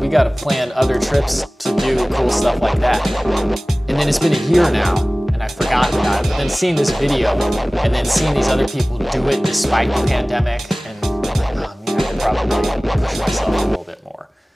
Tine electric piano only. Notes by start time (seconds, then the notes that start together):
Already playing: G#3 D#4 F4 G4
0.81 G#3 D#4 F4 G4
1.65 G#3 D#4 F4 G4
2.29 G#3 D#4 F4 G#4
3.25 G#3 D#4 F4 G4
4.21 G#3 D#4 F4 G4
4.85 G#3 D#4 F4 G4
5.92 G#3 D#4 F4 G4
6.76 G#3 D#4 F4 G4
7.40 G#3 D#4 F4 G#4
8.36 G#3 D#4 F4 G4
9.31 G#3 D#4 F4 G4
9.95 G#3 D#4 F4 G4
11.03 G#3 D#4 F4 G4
11.87 G#3 D#4 F4 G4
12.51 G#3 D#4 F4 G#4
13.47 G#3 D#4 F4 G4